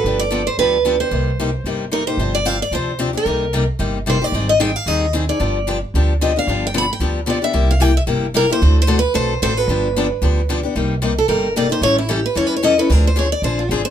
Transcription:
Already playing: steel-string acoustic guitar B4
0.04 upright bass G1, steel-string acoustic guitar D3 F3 B3 D4 G4
0.19 steel-string acoustic guitar D5
0.31 steel-string acoustic guitar D3 F3 B3 D4 G4
0.47 steel-string acoustic guitar C5
0.58 upright bass D2, steel-string acoustic guitar D3 F3 B3 D4 G4 B4
0.85 steel-string acoustic guitar D3 F3 B3 D4 G4
1.00 steel-string acoustic guitar B3 D4 G4 C5
1.11 upright bass C2, steel-string acoustic guitar C3 G3 A#3 D#4 G4
1.40 steel-string acoustic guitar C3 G3 A#3 D#4 G4
1.64 upright bass G1, steel-string acoustic guitar C3 G3 A#3 D#4 G4
1.92 steel-string acoustic guitar C3 G3 A#3 D#4 G4 A#4
2.07 steel-string acoustic guitar A#3 D#4 G4 C5
2.17 upright bass G1, steel-string acoustic guitar C3 F3 C4 D4 G4
2.35 steel-string acoustic guitar D5
2.45 steel-string acoustic guitar C3 F3 C4 D4 G4 F5
2.62 steel-string acoustic guitar D5
2.71 upright bass D2, steel-string acoustic guitar C3 F3 C4 D4 G4 C5
2.99 steel-string acoustic guitar C3 F3 C4 D4 G4
3.13 steel-string acoustic guitar C4 D4 G4
3.17 steel-string acoustic guitar A#4
3.26 upright bass C2, steel-string acoustic guitar C3 G3 A#3 D#4 G4
3.53 steel-string acoustic guitar C3 G3 A#3 D#4 G4
3.79 upright bass G1, steel-string acoustic guitar C3 G3 A#3 D#4 G4
4.06 steel-string acoustic guitar C3 G3 A#3 D#4 G4 C5
4.22 steel-string acoustic guitar A#3 D#4 G4 D5
4.32 upright bass G#1, steel-string acoustic guitar D#3 G3 C4 D#4 G#4
4.49 steel-string acoustic guitar D#5
4.60 steel-string acoustic guitar D#3 G3 C4 D#4 G#4 G5
4.76 steel-string acoustic guitar F5
4.86 upright bass D#2, steel-string acoustic guitar D#3 G3 C4 D#4 G#4 D#5
5.13 steel-string acoustic guitar D#3 G3 C4 D#4 G#4
5.29 steel-string acoustic guitar C4 D#4 G#4 D5
5.40 upright bass G1, steel-string acoustic guitar D3 F3 B3 D4 G4
5.67 steel-string acoustic guitar D3 F3 B3 D4 G4
5.94 upright bass D2, steel-string acoustic guitar D3 F3 B3 D4 G4
6.21 steel-string acoustic guitar D3 F3 B3 D4 G4 D#5
6.37 steel-string acoustic guitar B3 D4 F5
6.47 upright bass G1, steel-string acoustic guitar D3 F3 B3 D4 G4
6.67 steel-string acoustic guitar G5
6.74 steel-string acoustic guitar D3 F3 B3 D4 G4 B5
6.93 steel-string acoustic guitar G5
7.00 upright bass D2, steel-string acoustic guitar D3 F3 B3 D4 G4
7.26 steel-string acoustic guitar D3 F3 B3 D4 G4 D5
7.42 steel-string acoustic guitar B3 D4 G4 E5
7.53 upright bass C2, steel-string acoustic guitar C3 G3 A#3 E4 G4
7.71 steel-string acoustic guitar F5
7.80 steel-string acoustic guitar C3 G3 A#3 E4 G4 G5
7.97 steel-string acoustic guitar E5
8.07 upright bass G1, steel-string acoustic guitar C3 G3 A#3 E4 G4
8.34 steel-string acoustic guitar C3 G3 A#3 E4 G4 A#4
8.50 steel-string acoustic guitar A#3 E4 G4 C5
8.62 upright bass D2, steel-string acoustic guitar D3 A3 C4 F#4 A4
8.82 steel-string acoustic guitar C5
8.87 steel-string acoustic guitar D3 A3 C4 F#4 A4
8.99 steel-string acoustic guitar B4
9.14 upright bass B1, steel-string acoustic guitar D3 A3 C4 F#4 A4 C5
9.42 upright bass A1, steel-string acoustic guitar D3 A3 C4 F#4 A4 C5
9.57 steel-string acoustic guitar C4 F#4 A4 B4
9.68 upright bass G1, steel-string acoustic guitar D3 F3 B3 D4 G4
9.96 steel-string acoustic guitar D3 F3 B3 D4 G4
10.22 upright bass D2, steel-string acoustic guitar D3 F3 B3 D4 G4
10.49 steel-string acoustic guitar D3 F3 B3 D4 G4
10.63 steel-string acoustic guitar B3 D4 G4
10.75 upright bass C2, steel-string acoustic guitar C3 G3 A#3 D#4 G4
11.02 steel-string acoustic guitar C3 G3 A#3 D#4 G4
11.18 steel-string acoustic guitar A4
11.28 upright bass G1, steel-string acoustic guitar C3 G3 A#3 D#4 G4 A#4
11.56 steel-string acoustic guitar C3 G3 A#3 D#4 G4 D5
11.70 steel-string acoustic guitar A#3 D#4 G4 C5
11.81 upright bass A1, steel-string acoustic guitar E3 G3 C#4 E4 A4 C#5
11.98 steel-string acoustic guitar E4
12.09 steel-string acoustic guitar E3 G3 C#4 E4 G4 A4
12.26 steel-string acoustic guitar B4
12.35 upright bass E2, steel-string acoustic guitar E3 G3 C#4 E4 A4 C#5
12.47 steel-string acoustic guitar B4
12.57 steel-string acoustic guitar C#5
12.63 steel-string acoustic guitar E3 G3 C#4 E4 A4 D#5
12.78 steel-string acoustic guitar C#4 E4 A4 B4
12.90 upright bass D2, steel-string acoustic guitar D3 F3 C4 D4 G#4 A#4
13.07 steel-string acoustic guitar C5
13.16 steel-string acoustic guitar D3 F3 C4 D4 G#4 C#5
13.32 steel-string acoustic guitar D5
13.42 upright bass A#1, steel-string acoustic guitar D3 F3 C4 D4 G#4 C5
13.59 steel-string acoustic guitar F4
13.69 upright bass G#1, steel-string acoustic guitar D3 F3 C4 D4 G#4
13.85 steel-string acoustic guitar C4 D4 G#4 C5

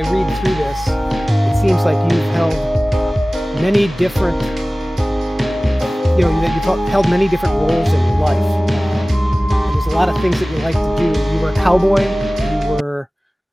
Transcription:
Already playing: 808-style bass G#1, soft synth lead G#5
0.04 tine electric piano C4 D#4 A#4, ride, tambourine
0.29 snare, tambourine
0.45 snare, ride, tambourine
0.69 tambourine
0.86 808-style bass D#1, tine electric piano C4 D#4 A#4, soft synth lead G5, kick, ride, tambourine
1.10 snare, tambourine
1.28 808-style bass G#2, soft synth lead F5, ride, tambourine
1.51 kick, tambourine
1.68 tine electric piano C4 D#4, ride, tambourine
1.72 tine electric piano G#4
1.93 tambourine
2.10 snare, ride, tambourine
2.33 snare, tambourine
2.50 808-style bass D#1, soft synth lead D#5, ride, tambourine
2.75 kick, tambourine
2.92 tine electric piano C4 D#4 G#4, kick, ride, tambourine
3.16 kick, tambourine
3.33 tine electric piano C4 D#4 A#4, ride, tambourine
3.57 snare, tambourine
3.74 snare, ride, tambourine
3.98 snare, tambourine
4.16 808-style bass D#1, tine electric piano C4 D#4 A#4, kick, ride, tambourine
4.40 snare, tambourine
4.57 ride, tambourine
4.81 tambourine
4.97 808-style bass G#1, tine electric piano C4 D#4 G#4, kick, ride, tambourine
5.21 tambourine
5.39 soft synth lead D#5, snare, ride, tambourine
5.63 808-style bass C2, snare, tambourine
5.80 tine electric piano C4 D#4 G#4, soft synth lead C5, snare, ride, tambourine
6.03 808-style bass D#2, ride, tambourine
6.21 808-style bass F1, tine electric piano G#3 D#4 G4, soft synth lead G#5, kick, ride, tambourine
6.45 snare, tambourine
6.62 tine electric piano G#3 D#4 G#4, ride, tambourine
6.86 snare, tambourine
7.03 snare, ride, tambourine
7.28 tambourine
7.45 808-style bass D#1, tine electric piano G#3 D#4 G#4, kick, ride, tambourine
7.49 soft synth lead F5
7.69 snare, tambourine
7.86 808-style bass F2, soft synth lead G#5, ride, tambourine
8.10 kick, tambourine
8.26 tine electric piano G3 G#3 D#4, ride, tambourine
8.50 tambourine
8.67 snare, ride, tambourine
8.91 snare, tambourine
9.08 808-style bass C2, soft synth lead C6, ride, tambourine
9.33 kick, tambourine
9.48 tine electric piano G#3 D#4, kick, ride, tambourine
9.52 tine electric piano G4
9.73 kick, tambourine
9.89 tine electric piano G#3 D#4, ride, tambourine
9.93 tine electric piano G#4
10.13 snare, tambourine
10.31 snare, ride, tambourine
10.56 snare, tambourine
10.72 808-style bass D#1, tine electric piano G#3 D#4 G#4, kick, ride, tambourine
10.96 snare, tambourine
11.14 808-style bass G#1, ride, tambourine
11.38 tambourine
11.55 808-style bass F1, tine electric piano G#3 D#4 G4, kick, ride, tambourine
11.80 tambourine
11.96 soft synth lead D#5, snare, ride, tambourine
12.20 snare, tambourine
12.36 808-style bass F1, soft synth lead F5, snare, ride, tambourine
12.61 ride, tambourine

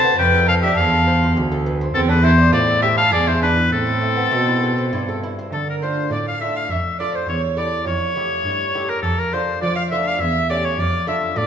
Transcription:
Already playing: lute C3 A3, cello C3, violin C5, oboe A5
0.04 lute B3
0.18 cello F2, lute F2, violin B4, oboe G5
0.34 lute A4
0.48 lute C4, violin A4, oboe F5
0.62 lute D4, violin G4, oboe E5
0.77 cello E2, lute E2 C4, violin A4, oboe F5
0.94 lute A4
1.07 lute C5
1.23 lute F4
1.36 cello D2, lute D2
1.52 lute A4
1.66 lute B3
1.81 lute C4
1.94 cello E2, lute E2, violin C4, oboe A4
2.09 violin D4, lute A4, oboe B4
2.22 lute C4, violin E4, oboe C5
2.38 lute D4
2.52 lute A2 C4, cello A2, violin F4, oboe D5
2.68 lute A4
2.82 violin G4, lute C5, oboe E5
2.97 lute E4, violin A4, oboe F5
3.12 lute E2, cello E2, violin G#4, oboe D5
3.26 violin E4, lute G#4, oboe C5
3.42 lute D4, violin D4, oboe B4
3.56 lute E4
3.71 cello A2, lute A2, violin C4, oboe A4
3.86 lute E4
4.01 lute A3
4.16 lute B3
4.31 lute B2 A3, cello B2
4.48 lute E4
4.63 lute A4
4.78 lute C4
4.92 cello G2, lute G2 E4
5.09 lute A4
5.23 lute E4
5.39 lute C4
5.51 cello D3, lute D3, violin A4, oboe A4
5.67 violin A#4, oboe A#4
5.82 lute A3 D4 F4, oboe C5, violin C5
6.10 cello A2, lute A2, oboe D5, violin D5
6.27 violin F5, oboe F5
6.41 lute A3 D4 F4, oboe E5, violin E5
6.56 violin F5, oboe F5
6.69 cello F2, lute F2, oboe E5, violin E5
6.99 lute A3 D4 F4, violin D5, oboe D5
7.15 violin C5, oboe C5
7.27 cello E2, lute E2, violin C#5, oboe C#5
7.57 lute A3 E4 G4, violin D5, oboe D5
7.85 cello F2, lute F2, violin C#5, oboe C#5
8.16 lute A3 E4 G4
8.43 cello G2, lute G2
8.74 lute A3 E4 G4
8.88 violin A#4, oboe A#4
9.02 cello F2, lute F2, oboe A4, violin A4
9.18 violin A#4, oboe A#4
9.32 lute A3 D4 F4, violin C5, oboe C5
9.61 cello F3, lute F3, oboe D5, violin D5
9.76 violin F5, oboe F5
9.90 lute A3 D4 F4, violin E5, oboe E5
10.05 violin F5, oboe F5
10.19 cello E2, lute E2, oboe E5, violin E5
10.49 lute A3 C#4 G4, oboe D5, violin D5
10.64 violin C#5, oboe C#5
10.77 cello F2, lute F2, violin D5, oboe D5
11.07 lute A3 D4 F4, violin E5, oboe E5
11.36 lute A2, cello A2, violin D5, oboe D5

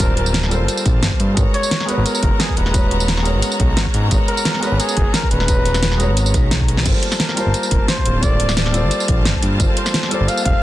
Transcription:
Already playing: analog synth bass D1, felt piano G3 A4 C5, string section A#3 C4 F4 A5
0.00 felt piano F4 A#4 C5 A5, muted trumpet A#4
0.17 muted trumpet A#4, closed hi-hat
0.26 tambourine
0.34 snare, closed hi-hat, tambourine
0.43 snare
0.48 felt piano G3 F4 A4, closed hi-hat, tambourine
0.53 felt piano A#4 C5
0.60 analog synth bass G1
0.68 closed hi-hat, tambourine
0.77 tambourine
0.86 analog synth bass A#1, kick, closed hi-hat, tambourine
1.03 analog synth bass G1, snare, closed hi-hat, tambourine
1.12 kick
1.20 analog synth bass G2, closed hi-hat
1.34 analog synth bass G#1, felt piano G#3 F#4 A#4, string section B3 C#4 F#4 A#5, kick, closed hi-hat, tambourine
1.39 felt piano B4 C#5
1.54 muted trumpet C#5, closed hi-hat
1.63 tambourine
1.71 snare, closed hi-hat
1.80 snare
1.85 felt piano G#3 F#4 A#4, muted trumpet B4, closed hi-hat, tambourine
1.90 felt piano B3 C#5
1.97 analog synth bass G#1
2.06 muted trumpet A#4, closed hi-hat, tambourine
2.15 tambourine
2.23 analog synth bass F#1, kick, closed hi-hat
2.40 muted trumpet G#4, snare, closed hi-hat, tambourine
2.49 kick
2.57 analog synth bass D#1, muted trumpet B4, closed hi-hat
2.66 snare
2.71 felt piano G#3 F#4 A#5, kick, closed hi-hat, tambourine
2.76 felt piano B4 C#5
2.91 closed hi-hat
3.00 tambourine
3.08 snare, closed hi-hat, tambourine
3.17 snare
3.22 felt piano G#3 F#4 A#4, closed hi-hat, tambourine
3.27 felt piano B4 C#5
3.35 analog synth bass G#1
3.42 closed hi-hat, tambourine
3.52 tambourine
3.60 analog synth bass B1, kick, closed hi-hat
3.77 analog synth bass G#1, snare, closed hi-hat, tambourine
3.86 kick
3.94 analog synth bass G#2, closed hi-hat
4.08 analog synth bass G#1, felt piano G#3 F#4 A#4, kick, closed hi-hat, tambourine
4.13 felt piano B3 C#5
4.28 muted trumpet A#4, closed hi-hat
4.37 tambourine
4.45 snare, closed hi-hat, tambourine
4.54 snare
4.60 felt piano G#3 F#4 A#4, muted trumpet B4, closed hi-hat, tambourine
4.64 felt piano B4 C#5
4.72 analog synth bass G#1
4.80 muted trumpet G#4, closed hi-hat, tambourine
4.89 tambourine
4.97 analog synth bass F#1, kick, closed hi-hat
5.14 muted trumpet A#4, snare, closed hi-hat, tambourine
5.23 kick
5.31 analog synth bass D#1, muted trumpet B4, closed hi-hat
5.40 snare
5.45 felt piano G#3 F#4 A#5, kick, closed hi-hat, tambourine
5.50 felt piano B4 C#5
5.65 closed hi-hat, tambourine
5.74 snare, tambourine
5.83 snare, closed hi-hat, tambourine
5.92 snare
5.97 felt piano G#3 F#4 A#5, closed hi-hat, tambourine
6.01 felt piano B4 C#5
6.09 analog synth bass G#1
6.17 closed hi-hat, tambourine
6.26 tambourine
6.34 analog synth bass B1, kick, closed hi-hat, tambourine
6.51 snare, closed hi-hat, tambourine
6.60 kick
6.68 closed hi-hat
6.77 snare
6.83 analog synth bass G1, felt piano G3 F4 A4, string section A#3 C4 F4 A5, kick, closed hi-hat, tambourine, crash
6.87 felt piano A#4 C5
7.03 closed hi-hat
7.12 snare, tambourine
7.20 muted trumpet A#4, snare, closed hi-hat, tambourine
7.29 snare
7.34 felt piano G3 F4 A5, closed hi-hat, tambourine
7.39 felt piano A#4 C5
7.46 analog synth bass G1
7.54 closed hi-hat, tambourine
7.63 tambourine
7.71 analog synth bass F1, kick, closed hi-hat
7.88 muted trumpet C5, snare, closed hi-hat, tambourine
7.98 kick
8.05 analog synth bass D1, closed hi-hat
8.20 felt piano G3 F4 A4, muted trumpet D5, kick, closed hi-hat, tambourine
8.24 felt piano A#4 C5
8.40 closed hi-hat
8.49 snare, tambourine
8.57 muted trumpet D5, snare, closed hi-hat, tambourine
8.66 snare
8.71 felt piano G3 F4 A4, closed hi-hat, tambourine
8.76 felt piano A#4 C5
8.83 analog synth bass G1
8.91 closed hi-hat, tambourine
9.00 tambourine
9.08 analog synth bass A#1, kick, closed hi-hat
9.25 analog synth bass G1, snare, closed hi-hat, tambourine
9.35 kick
9.42 analog synth bass G2, closed hi-hat
9.57 analog synth bass G1, felt piano G3 F4 A4, kick, closed hi-hat, tambourine
9.61 felt piano A#4 C5
9.77 muted trumpet C5, closed hi-hat
9.86 snare, tambourine
9.94 snare, closed hi-hat, tambourine
10.03 snare
10.08 felt piano G3 F4 A4, muted trumpet D5, closed hi-hat, tambourine
10.13 felt piano A#4 C5
10.20 analog synth bass G1
10.28 muted trumpet F5, closed hi-hat, tambourine
10.37 tambourine
10.46 analog synth bass F1, muted trumpet F5, kick, closed hi-hat

